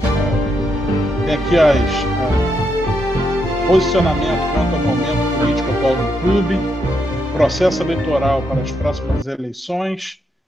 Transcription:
0.03 G1 D3 G3 A#3 D4 G4 A#4 D5 G5, taiko, impact
0.32 G1 G3 G4 C5, taiko low-mid
0.59 G1 A#3 G4, taiko low-mid
0.88 G1 D3 G3
1.17 G4 G5, taiko low-mid
1.45 G1 A#3 G4
1.73 G1 D3 G3 D5, taiko
2.02 G1 G3 D4
2.30 F1 F3 A3 C4 F4 A4 C5 A5, taiko
2.58 F1 A3 F4, taiko low-mid
2.87 F1 C4 F4 G4 G5 A5, taiko low-mid
3.15 F1 F3
3.43 F4 F5, taiko low-mid
3.71 F1 C4 F4
3.99 F1 F3, taiko
4.27 F1 A3 C4 F4 G4 F5 G5
4.56 A#1 F3 A#3 D4 A#4 D5 F5, taiko
4.84 A#1 A#3 A#4, taiko low-mid
5.13 A#1 D4 A#4, taiko low-mid
5.41 A#1 F3 A#3
5.69 G4 G5, taiko low-mid
5.98 A#1 D4 F4 A#4 F5 D6
6.25 A#1 F3 A#3 D4 D5, taiko
6.55 A#1 A#3 F4
6.81 C2 C3 D#3 G3 C4 D4 G4 C5 D5, taiko
7.11 C2 G3 C4, taiko low-mid
7.39 C2 C4 D#4 D#5 A6, taiko low-mid
7.68 C2 C3 D#3
7.96 A6, taiko low-mid
8.25 C2 C4, taiko low-mid
8.52 C2 C3 D#3, taiko mid
8.81 C2 G3, taiko low
9.09 G1 D3 G3 D4 A#4 D5, taiko

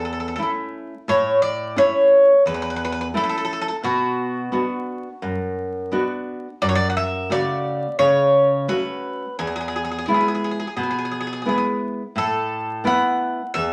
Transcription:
Already playing: E2
0.05 A4
0.13 A4
0.20 A4
0.28 A4
0.36 A3 C#4 E4 A4
0.43 A4
1.08 A2 C#5
1.42 D5
1.76 A3 C#4 E4 C#5
2.46 E2 B4
2.54 B4
2.62 B4
2.70 B4
2.76 B4
2.85 B4
2.92 B4
3.01 B4
3.14 A3 C#4 E4 A4
3.24 A4
3.29 A4
3.38 A4
3.45 A4
3.53 A4
3.61 A4
3.68 A4
3.83 B2 F#4
4.52 B3 D4 F#4
5.22 F#2
5.91 B3 D4 F#4
6.62 F#2 D5
6.69 C#5
6.75 D5
6.90 F#5
6.97 E5
7.30 C#3 A3 F#4 D5
7.99 C#3 C#5
8.68 A3 C#4 F#4 B4
9.39 E2 G#4
9.47 G#4
9.56 G#4
9.61 G#4
9.68 G#4
9.76 G#4
9.85 G#4
9.92 G#4
9.98 G#4
10.06 G#3 B3 E4 G#4
10.14 G#4
10.21 G#4
10.28 G#4
10.35 G#4
10.44 G#4
10.51 G#4
10.60 G#4
10.67 G#4
10.77 B2 G#4
10.83 G#4
10.91 G#4
10.99 G#4
11.05 G#4
11.11 G#4
11.21 G#4
11.27 G#4
11.33 G#4
11.42 G#3 B3 G#4
11.46 E4 G#4
11.58 G#4
12.16 A2 A4
12.84 A3 B3 E4 F#5
13.54 E2 E5

